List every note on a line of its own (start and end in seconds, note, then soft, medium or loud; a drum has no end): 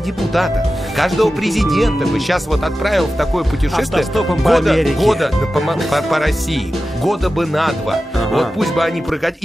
0.00 0.10 B1 medium
0.00 0.60 G2 medium
0.00 0.15 C5 medium
0.00 0.10 D5 medium
0.16 0.57 A1 medium
0.16 0.62 E3 medium
0.16 0.62 G3 medium
0.16 0.62 C4 medium
0.16 0.56 E4 medium
0.16 0.63 E4 medium
0.16 0.56 G4 medium
0.16 0.57 C5 loud
0.16 snare medium
0.16 closed hi-hat medium
0.42 0.87 E5 medium
0.64 1.33 G1 medium
0.64 1.53 G2 medium
0.64 1.03 D4 loud
0.64 1.04 G4 medium
0.64 1.04 B4 loud
0.64 kick loud
0.64 closed hi-hat medium
0.88 1.11 G5 loud
0.88 closed hi-hat medium
1.10 1.55 D3 medium
1.10 1.56 G3 medium
1.10 1.56 B3 medium
1.10 1.50 D4 medium
1.10 1.50 G4 medium
1.10 1.56 G4 medium
1.10 1.51 A4 medium
1.10 1.58 A5 medium
1.10 snare loud
1.10 closed hi-hat medium
1.35 closed hi-hat medium
1.57 1.98 A1 medium
1.57 2.02 D3 medium
1.57 1.96 D4 medium
1.57 1.97 G4 medium
1.57 1.97 B4 medium
1.57 1.82 D6 medium
1.57 kick loud
1.57 closed hi-hat medium
1.84 2.28 B5 loud
2.03 2.45 B1 medium
2.03 2.49 D3 medium
2.03 2.49 G3 medium
2.03 2.49 B3 medium
2.03 2.44 D4 medium
2.03 2.50 G4 medium
2.03 2.44 G4 medium
2.03 2.44 B4 medium
2.03 snare loud
2.03 closed hi-hat medium
2.50 3.20 C2 medium
2.50 3.40 C3 medium
2.50 2.90 E4 loud
2.50 2.90 G4 loud
2.50 2.91 C5 loud
2.50 kick loud
2.50 closed hi-hat medium
2.75 closed hi-hat medium
2.98 3.42 E3 medium
2.98 3.43 G3 medium
2.98 3.43 C4 medium
2.98 3.37 E4 medium
2.98 3.43 E4 medium
2.98 3.37 G4 medium
2.98 3.38 C5 loud
2.98 snare loud
2.98 closed hi-hat medium
3.22 closed hi-hat medium
3.44 4.13 G1 medium
3.44 4.34 G2 medium
3.44 3.84 E4 medium
3.44 3.84 G4 medium
3.44 3.84 C5 medium
3.44 kick loud
3.44 snare medium
3.68 high tom medium
3.90 4.14 E3 medium
3.90 4.14 G3 medium
3.90 4.14 C4 medium
3.90 4.30 E4 medium
3.90 4.13 E4 medium
3.90 4.30 G4 medium
3.90 4.31 C5 loud
3.90 mid tom medium
4.03 mid tom medium
4.14 4.38 C4 soft
4.14 4.37 E4 medium
4.14 4.40 C5 loud
4.14 floor tom medium
4.27 floor tom medium
4.37 5.07 C2 medium
4.37 5.28 C3 medium
4.37 4.77 E4 medium
4.37 4.77 G4 medium
4.37 4.84 G4 medium
4.37 4.78 C5 loud
4.37 kick loud
4.37 closed hi-hat medium
4.62 closed hi-hat medium
4.84 5.30 E3 medium
4.84 5.30 G3 medium
4.84 5.30 C4 medium
4.84 5.24 E4 medium
4.84 5.31 E4 medium
4.84 5.24 G4 medium
4.84 5.29 G4 medium
4.84 5.25 C5 medium
4.84 snare loud
4.84 closed hi-hat medium
5.09 closed hi-hat medium
5.31 6.21 G2 medium
5.31 6.01 G2 medium
5.31 5.71 E4 medium
5.31 5.72 G4 medium
5.31 5.57 C5 loud
5.31 5.72 C5 medium
5.31 kick loud
5.31 closed hi-hat medium
5.56 5.79 A4 medium
5.56 closed hi-hat medium
5.78 6.23 E3 medium
5.78 6.24 G3 medium
5.78 6.24 C4 medium
5.78 6.18 E4 medium
5.78 6.24 E4 loud
5.78 6.04 G4 medium
5.78 6.18 G4 medium
5.78 6.19 C5 medium
5.78 snare loud
5.78 closed hi-hat medium
6.03 6.69 E4 medium
6.03 closed hi-hat medium
6.26 6.95 C2 medium
6.26 7.15 C3 medium
6.26 6.65 E4 loud
6.26 6.66 G4 medium
6.26 6.66 B4 loud
6.26 kick loud
6.26 closed hi-hat medium
6.50 closed hi-hat medium
6.73 6.96 E3 medium
6.73 6.96 G3 medium
6.73 6.96 C4 medium
6.73 7.12 E4 medium
6.73 6.94 E4 medium
6.73 7.13 G4 medium
6.73 7.13 C5 loud
6.73 snare loud
6.73 closed hi-hat medium
6.95 7.20 C4 soft
6.95 7.19 E4 medium
6.95 closed hi-hat medium
7.19 8.09 G2 medium
7.19 7.89 G2 medium
7.19 7.59 E4 medium
7.19 7.59 G4 medium
7.19 7.60 A4 medium
7.19 kick loud
7.19 closed hi-hat medium
7.44 closed hi-hat medium
7.66 8.11 E3 medium
7.66 8.12 G3 medium
7.66 8.12 C4 medium
7.66 8.06 E4 medium
7.66 8.12 E4 medium
7.66 8.07 G4 medium
7.66 8.07 C5 loud
7.66 snare loud
7.66 closed hi-hat medium
7.91 7.99 E5 loud
7.91 closed hi-hat medium
8.14 8.83 F2 medium
8.14 9.03 F2 medium
8.14 8.53 F4 loud
8.14 8.54 A4 medium
8.14 8.60 C5 loud
8.14 8.54 C5 loud
8.14 kick loud
8.14 closed hi-hat medium
8.38 closed hi-hat medium
8.60 9.05 F3 medium
8.60 9.05 A3 medium
8.60 9.06 C4 medium
8.60 9.00 F4 medium
8.60 9.06 F4 medium
8.60 9.00 A4 medium
8.60 9.10 C5 medium
8.60 9.01 B5 medium
8.60 snare loud
8.60 closed hi-hat medium
8.84 closed hi-hat soft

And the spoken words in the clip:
депутата, каждого президента бы сейчас вот отправил в такое путешествие. Автостопом по года, Америке. Года ну, по, по- по России. Года бы на два. Ага. Вот пусть бы они прокатили.